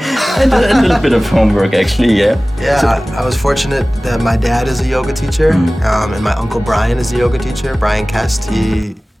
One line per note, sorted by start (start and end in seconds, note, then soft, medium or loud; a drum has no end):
0.00 0.32 G#3 medium
0.00 0.42 G#3 medium
0.00 0.32 D#4 medium
0.00 0.60 D#4 medium
0.00 0.99 F#4 medium
0.00 0.32 A#4 medium
0.00 0.35 C#5 medium
0.00 tambourine soft
0.00 reverse cymbal medium
0.12 0.20 B3 medium
0.12 0.20 C#4 medium
0.12 0.20 F#4 medium
0.12 1.48 G#4 medium
0.12 0.20 G#4 medium
0.12 0.20 A#4 medium
0.12 open hi-hat medium
0.12 low bongo medium
0.27 0.42 F#3 medium
0.27 tambourine medium
0.36 1.54 G#1 loud
0.36 8.83 G#3 medium
0.36 8.83 B3 medium
0.36 1.08 B3 medium
0.36 1.08 C#4 medium
0.36 8.83 D#4 medium
0.36 1.08 F#4 medium
0.36 8.83 A#4 medium
0.36 1.08 A#4 medium
0.36 kick loud
0.36 cross-stick medium
0.36 crash loud
0.36 tambourine medium
0.36 downlifter medium
0.36 low bongo medium
0.36 muted conga medium
0.36 high conga medium
0.51 1.09 G#3 loud
0.51 closed hi-hat soft
0.51 tambourine soft
0.61 2.08 D#4 medium
0.61 cross-stick medium
0.61 open hi-hat medium
0.61 high bongo loud
0.61 low bongo medium
0.61 muted conga soft
0.76 closed hi-hat medium
0.76 tambourine medium
0.76 low conga medium
0.86 kick loud
0.86 cross-stick loud
0.86 tambourine medium
0.86 low bongo medium
1.01 tambourine soft
1.01 muted conga medium
1.10 1.97 G#3 medium
1.10 2.31 B3 medium
1.10 2.31 C#4 medium
1.10 2.31 F#4 medium
1.10 2.31 C#5 loud
1.10 open hi-hat loud
1.10 high bongo medium
1.10 low bongo medium
1.10 high conga medium
1.10 low conga medium
1.24 1.34 F#4 medium
1.24 cross-stick medium
1.24 closed hi-hat medium
1.24 mid tom medium
1.24 tambourine medium
1.24 muted conga soft
1.35 1.49 F#4 medium
1.35 kick loud
1.35 tambourine medium
1.35 low bongo medium
1.49 2.72 F#4 medium
1.49 cross-stick medium
1.49 closed hi-hat soft
1.49 tambourine soft
1.49 muted conga medium
1.59 mid tom medium
1.59 open hi-hat loud
1.59 high bongo loud
1.59 low bongo medium
1.59 high conga medium
1.74 closed hi-hat medium
1.74 tambourine medium
1.74 muted conga soft
1.83 kick loud
1.83 cross-stick medium
1.83 mid tom medium
1.83 tambourine medium
1.83 low bongo medium
1.98 2.57 G#3 loud
1.98 closed hi-hat soft
1.98 tambourine soft
2.08 2.26 C#2 medium
2.08 3.56 D#4 medium
2.08 cross-stick medium
2.08 open hi-hat loud
2.08 low bongo medium
2.08 muted conga medium
2.08 high conga medium
2.23 closed hi-hat medium
2.23 tambourine medium
2.23 high bongo medium
2.33 3.26 G#1 medium
2.33 3.05 B3 medium
2.33 3.05 C#4 medium
2.33 3.05 F#4 medium
2.33 3.05 A#4 medium
2.33 kick loud
2.33 cross-stick medium
2.33 tambourine medium
2.33 low bongo loud
2.33 muted conga medium
2.33 high conga medium
2.48 closed hi-hat soft
2.48 tambourine soft
2.57 3.45 G#3 medium
2.57 open hi-hat loud
2.57 high bongo loud
2.57 low bongo loud
2.57 muted conga soft
2.72 2.82 F#4 medium
2.72 cross-stick medium
2.72 closed hi-hat medium
2.72 tambourine medium
2.72 low conga loud
2.82 2.97 F#4 medium
2.82 kick loud
2.82 tambourine medium
2.82 low bongo medium
2.97 4.19 F#4 medium
2.97 cross-stick loud
2.97 tambourine soft
2.97 muted conga medium
3.06 4.28 B3 medium
3.06 4.28 C#4 medium
3.06 4.28 F#4 medium
3.06 4.28 C#5 loud
3.06 open hi-hat loud
3.06 high bongo medium
3.06 low bongo medium
3.06 high conga loud
3.06 low conga medium
3.22 closed hi-hat medium
3.22 mid tom medium
3.22 tambourine medium
3.22 muted conga soft
3.32 4.25 F#1 medium
3.32 kick loud
3.32 cross-stick loud
3.32 mid tom medium
3.32 tambourine medium
3.32 low bongo medium
3.32 low conga loud
3.46 4.04 G#3 loud
3.46 closed hi-hat soft
3.46 tambourine soft
3.46 muted conga medium
3.46 high conga loud
3.56 5.03 D#4 medium
3.56 cross-stick medium
3.56 open hi-hat loud
3.56 low bongo medium
3.56 high conga medium
3.56 low conga loud
3.71 closed hi-hat medium
3.71 tambourine medium
3.71 muted conga soft
3.81 kick loud
3.81 cross-stick loud
3.81 tambourine medium
3.81 low bongo medium
3.95 closed hi-hat soft
3.95 tambourine soft
3.95 high conga loud
4.05 4.93 G#3 medium
4.05 mid tom medium
4.05 open hi-hat loud
4.05 low bongo loud
4.05 muted conga soft
4.20 4.30 F#4 medium
4.20 cross-stick medium
4.20 closed hi-hat medium
4.20 tambourine medium
4.29 5.48 G#1 loud
4.29 5.02 B3 medium
4.29 5.01 C#4 medium
4.29 4.44 F#4 medium
4.29 5.01 F#4 medium
4.29 5.02 A#4 medium
4.29 kick loud
4.29 tambourine medium
4.29 low bongo medium
4.29 muted conga soft
4.29 high conga medium
4.44 5.67 F#4 medium
4.44 cross-stick medium
4.44 closed hi-hat soft
4.44 tambourine soft
4.54 open hi-hat medium
4.54 high bongo loud
4.54 low bongo loud
4.54 muted conga soft
4.69 closed hi-hat medium
4.69 tambourine medium
4.69 low conga loud
4.79 kick loud
4.79 cross-stick loud
4.79 tambourine medium
4.79 low bongo medium
4.93 5.52 G#3 loud
4.93 tambourine soft
4.93 muted conga medium
5.03 6.24 B3 medium
5.03 6.24 C#4 medium
5.03 6.51 D#4 medium
5.03 6.24 F#4 medium
5.03 6.24 C#5 loud
5.03 cross-stick medium
5.03 open hi-hat medium
5.03 high bongo medium
5.03 low bongo medium
5.03 high conga medium
5.03 low conga medium
5.18 closed hi-hat medium
5.18 mid tom medium
5.18 tambourine medium
5.18 muted conga soft
5.28 kick loud
5.28 cross-stick loud
5.28 tambourine medium
5.28 low bongo medium
5.43 closed hi-hat soft
5.43 tambourine soft
5.43 muted conga medium
5.53 6.40 G#3 medium
5.53 mid tom medium
5.53 open hi-hat medium
5.53 high bongo loud
5.53 low bongo loud
5.53 high conga medium
5.67 5.77 F#4 medium
5.67 cross-stick medium
5.67 closed hi-hat medium
5.67 tambourine medium
5.67 muted conga soft
5.77 5.92 F#4 medium
5.77 kick loud
5.77 mid tom medium
5.77 tambourine medium
5.77 low bongo medium
5.92 7.15 F#4 medium
5.92 cross-stick medium
5.92 closed hi-hat soft
5.92 tambourine soft
6.01 6.20 C#2 medium
6.01 open hi-hat medium
6.01 low bongo loud
6.01 muted conga medium
6.01 high conga medium
6.17 closed hi-hat medium
6.17 tambourine medium
6.17 high bongo medium
6.27 7.20 G#1 loud
6.27 6.98 B3 medium
6.27 6.98 C#4 medium
6.27 6.98 F#4 medium
6.27 6.98 A#4 medium
6.27 kick loud
6.27 cross-stick loud
6.27 low bongo medium
6.27 muted conga soft
6.27 high conga medium
6.41 6.99 G#3 loud
6.41 closed hi-hat soft
6.41 tambourine soft
6.51 7.88 D#4 medium
6.51 cross-stick medium
6.51 open hi-hat medium
6.51 high bongo loud
6.51 low bongo medium
6.51 muted conga soft
6.66 closed hi-hat medium
6.66 tambourine medium
6.66 low conga medium
6.74 kick loud
6.74 cross-stick loud
6.74 tambourine medium
6.74 low bongo medium
6.91 tambourine soft
6.91 muted conga medium
7.00 7.97 G#3 medium
7.00 7.61 B3 medium
7.00 7.62 C#4 medium
7.00 7.62 F#4 medium
7.00 7.62 C#5 loud
7.00 open hi-hat medium
7.00 high bongo medium
7.00 low bongo loud
7.00 high conga medium
7.00 low conga medium
7.15 7.24 F#4 medium
7.15 cross-stick medium
7.15 closed hi-hat medium
7.15 mid tom medium
7.15 tambourine medium
7.15 muted conga soft
7.25 8.18 F#1 medium
7.25 7.39 F#4 medium
7.25 kick loud
7.25 mid tom medium
7.25 tambourine medium
7.25 low bongo medium
7.25 low conga loud
7.39 8.13 F#4 medium
7.39 cross-stick loud
7.39 closed hi-hat soft
7.39 tambourine soft
7.39 muted conga soft
7.39 high conga loud
7.49 open hi-hat loud
7.49 low bongo medium
7.49 high conga medium
7.49 low conga loud
7.64 7.96 B3 medium
7.64 7.96 C#4 medium
7.64 7.96 F#4 medium
7.64 7.96 A#4 medium
7.64 closed hi-hat soft
7.64 tambourine medium
7.64 muted conga soft
7.74 kick loud
7.74 cross-stick medium
7.74 tambourine medium
7.74 low bongo medium
7.89 8.47 D#4 medium
7.89 closed hi-hat soft
7.89 tambourine soft
7.89 high conga loud
7.98 8.36 G#3 medium
7.98 8.07 B3 medium
7.98 8.07 C#4 medium
7.98 8.07 F#4 medium
7.98 8.07 A#4 medium
7.98 cross-stick medium
7.98 mid tom medium
7.98 open hi-hat loud
7.98 low bongo medium
7.98 muted conga soft
8.13 8.83 F#4 loud
8.13 closed hi-hat medium
8.13 tambourine medium
8.23 8.83 G#1 loud
8.23 8.83 B3 medium
8.23 8.83 C#4 medium
8.23 8.83 F#4 medium
8.23 8.83 A#4 medium
8.23 kick loud
8.23 cross-stick loud
8.23 tambourine medium
8.23 low bongo medium
8.23 muted conga medium
8.23 high conga medium
8.37 8.83 G#3 loud
8.37 closed hi-hat soft
8.37 tambourine soft
8.47 8.83 D#4 medium
8.47 cross-stick medium
8.47 open hi-hat medium
8.47 high bongo loud
8.47 low bongo medium
8.47 muted conga soft
8.62 closed hi-hat medium
8.62 tambourine medium
8.62 low conga medium
8.71 kick loud
8.71 cross-stick loud
8.71 tambourine medium
8.71 low bongo medium